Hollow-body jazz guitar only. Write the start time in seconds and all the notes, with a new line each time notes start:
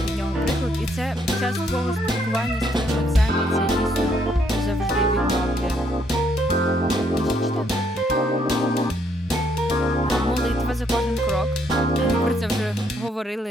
0.34 E3 A#3 D4
2.88 E3 A#3 D4
3.56 G4
3.72 F4
3.96 D4
4.12 D#4
4.26 F4
4.40 D#4
4.53 D4
4.80 G4
4.95 G#4
5.19 D4
6.13 A#4
6.38 C5
7.72 A4
7.97 C5
9.33 A4
9.58 A#4
10.92 A#4
11.19 C5
11.98 C4 C5
12.14 A#3 A#4